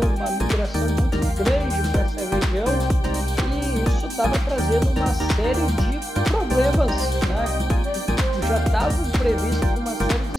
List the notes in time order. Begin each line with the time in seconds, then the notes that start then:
Already playing: C4 G4 G5
0.02 A#1 A#3 F4 G#4 A#4 D5 G#5, kick, closed hi-hat, tambourine
0.16 G5, closed hi-hat, tambourine
0.26 closed hi-hat, open hi-hat
0.31 F5
0.40 A#1 A#3 F4 G#4 A#4 D5 G#5, closed hi-hat, tambourine, high conga
0.50 kick, snare, clap, closed hi-hat, tambourine
0.64 snare, tambourine
0.74 D#2 D#3 D#4 G4 A#4 D5 G5, closed hi-hat, open hi-hat, high conga
0.88 closed hi-hat, tambourine
0.97 kick, closed hi-hat, tambourine
1.12 D#2 D#3 D#4 G4 A#4 D5 A#5, snare, closed hi-hat, tambourine, high conga
1.22 F5, kick, closed hi-hat, open hi-hat
1.36 F5, closed hi-hat, tambourine
1.42 D#2 D#3 D#4 G4 A#4 D5 G5, kick, snare, clap, closed hi-hat, tambourine
1.47 high conga
1.60 G5, closed hi-hat, tambourine
1.70 closed hi-hat, open hi-hat
1.84 snare, closed hi-hat, tambourine, high conga
1.94 G1 G3 F4 G4 A#4 D5 G5, kick, closed hi-hat, tambourine
2.08 closed hi-hat, tambourine
2.18 closed hi-hat, open hi-hat
2.32 G1 G3 F4 G4 A#4 D5 G5, closed hi-hat, tambourine, high conga
2.41 kick, snare, clap, closed hi-hat, tambourine
2.56 closed hi-hat, tambourine
2.66 C2 C3 D#4 G4 C5 D5 G5, snare, closed hi-hat, open hi-hat, high conga
2.80 snare, closed hi-hat, tambourine
2.90 C4, kick, closed hi-hat, tambourine
3.04 C2 C3 D#4 G4 C5 D5 A#5, snare, closed hi-hat, tambourine, high conga
3.14 snare, open hi-hat
3.28 closed hi-hat, tambourine
3.38 C2 C3 D#4 G4 C5 D5 G5, kick, snare, clap, closed hi-hat, tambourine, high conga
3.52 closed hi-hat, tambourine
3.62 closed hi-hat, open hi-hat
3.76 closed hi-hat, tambourine, high conga
3.86 A#1 A#3 F4 G#4 A#4 D5 G#5, kick, closed hi-hat, tambourine
4.00 closed hi-hat, tambourine
4.07 F5, closed hi-hat, open hi-hat
4.24 A#1 A#3 F4 G#4 A#4 D5 G#5, closed hi-hat, tambourine, high conga
4.34 kick, snare, clap, closed hi-hat, tambourine
4.48 snare, tambourine
4.58 D#2 D#3 D#4 G4 A#4 D5 G5, closed hi-hat, open hi-hat
4.72 closed hi-hat, tambourine
4.82 kick, closed hi-hat, tambourine
4.96 D#2 D#3 D#4 G4 A#4 D5 A#5, snare, closed hi-hat, tambourine, high conga
5.06 kick, closed hi-hat, open hi-hat
5.20 D#2 D#3 D#4 G4 A#4 D5 A#5, closed hi-hat, tambourine
5.26 G5
5.30 kick, snare, clap, closed hi-hat, tambourine, high conga
5.44 D#2 D#3 D#4 G4 A#4 D5 A#5, closed hi-hat, tambourine
5.54 D#2 D#4 G4 A#4 D5 G5, closed hi-hat, open hi-hat
5.68 snare, closed hi-hat, tambourine, high conga
5.78 G1 G3 F4 G4 A#4 D5 G5, kick, closed hi-hat, tambourine
5.92 closed hi-hat, tambourine
6.02 closed hi-hat, open hi-hat
6.15 G2 G3 F4 G4 A#4 D5 G5, closed hi-hat, tambourine, high conga
6.26 kick, snare, clap, closed hi-hat, tambourine
6.40 closed hi-hat, tambourine
6.50 C2 C3 D#4 G4 C5 D5 G5, snare, closed hi-hat, open hi-hat, high conga
6.64 snare, closed hi-hat, tambourine
6.73 C4, kick, closed hi-hat, tambourine
6.88 C2 C3 D#4 G4 C5 D5 A#5, snare, closed hi-hat, tambourine, high conga
6.98 C5, snare, open hi-hat
7.12 C5, closed hi-hat, tambourine
7.21 C2 C3 D#4 G4 C5 D5 G5, kick, snare, clap, closed hi-hat, tambourine, high conga
7.36 D#5, closed hi-hat, tambourine
7.46 closed hi-hat, open hi-hat
7.60 closed hi-hat, tambourine, high conga
7.70 A#1 A#3 F4 G#4 A#4 D5 G#5, kick, closed hi-hat, tambourine
7.83 D5, closed hi-hat, tambourine
7.94 F5, closed hi-hat, open hi-hat
8.08 A#1 A#3 F4 G#4 A#4 D5 G#5, closed hi-hat, tambourine, high conga
8.18 C5, kick, snare, clap, closed hi-hat, tambourine
8.32 snare, tambourine
8.42 D#2 D#3 D#4 G4 A#4 D5 F5 G5, closed hi-hat, open hi-hat
8.56 closed hi-hat, tambourine
8.66 kick, closed hi-hat, tambourine
8.80 D#2 D#3 D#4 G4 A#4 D5 A#5, snare, closed hi-hat, tambourine, high conga
8.90 kick, closed hi-hat, open hi-hat
9.04 closed hi-hat, tambourine
9.10 D#2 D#3 D#4 G4 A#4 D5 G5, kick, snare, closed hi-hat, tambourine, high conga
9.14 clap
9.28 closed hi-hat, tambourine
9.38 closed hi-hat, open hi-hat
9.52 snare, closed hi-hat, tambourine, high conga
9.62 G1 G3 F4 G4 A#4 D5 G5, kick, closed hi-hat, tambourine, riser
9.76 closed hi-hat, tambourine
9.86 closed hi-hat, open hi-hat
10.00 G1 G3 F4 G4 A#4 D5 G5, closed hi-hat, tambourine, high conga
10.09 kick, snare, clap, closed hi-hat, tambourine
10.23 closed hi-hat, tambourine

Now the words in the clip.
uma migração muito grande para essa região e isso estava trazendo uma série de problemas, né, que, que já estavam previstas uma série de